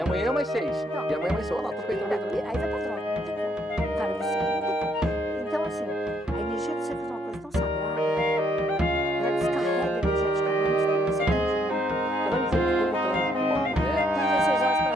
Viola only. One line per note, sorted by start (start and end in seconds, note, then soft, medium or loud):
0.06 0.46 G4 medium
0.46 0.87 G4 medium
0.89 1.31 G4 medium
1.29 1.71 G#4 medium
1.72 2.52 G#4 medium
2.54 2.94 G#4 medium
2.95 3.35 G#4 medium
3.36 3.79 G#4 medium
3.77 4.19 A#4 medium
4.20 4.60 A#4 medium
4.62 5.04 A#4 medium
5.03 5.43 G#4 medium
5.43 5.84 G#4 medium
5.85 6.27 G#4 medium
6.28 7.32 F4 medium
7.96 8.40 A#4 medium
8.38 8.78 G4 medium
8.78 10.01 F4 loud
10.04 11.26 G4 loud
11.28 11.72 G#4 medium
11.70 12.52 D#4 medium
12.53 12.93 F4 loud
12.94 13.34 D#4 medium
13.34 13.75 C4 medium
13.76 14.94 D#4 loud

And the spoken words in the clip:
amanhã mais seis. Então, e amanhã mais seis. Olá, tudo bem, tudo bem, Pira, tudo bem. pira, Aí vai pra droga, não tem como. O cara viciado, não tem como. Então, assim, a energia do sexo é uma coisa tão sagrada, ela descarrega energeticamente tudo que você tem de ruim. Você tá me dizendo que quando eu transo com uma mulher, 36 horas para